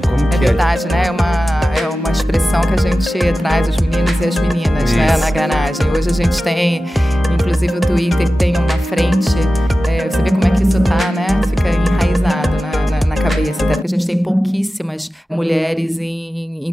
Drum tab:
HH |--x---x---x---x-|--x---x---x---x-|--x---x---x-----|--x---x---x---x-|
SH |xxxxxxxxxxxxxxxx|xxxxxxxxxxxxxxxx|xxxxxxxxxxxx----|xxxxxxxxxxxxxxxx|
CP |------------x---|------------x---|----------------|------------x---|
SD |----r-------r--r|--r-r-r-----r--r|----r-r--r------|--r-r-r-----r--r|
BD |o--o----o--o----|o--o--o---o-----|o--o----o--o----|o--o--o---o-----|

HH |--x---x---x---x-|--x---x---x---x-|
SH |xxxxxxxxxxxxxxxx|xxxxxxxxxxxxxxxx|
CP |------------x---|------------x---|
SD |----r-------r--r|--r-r-r-----r--r|
BD |o--o----o--o----|o--o--o---o-----|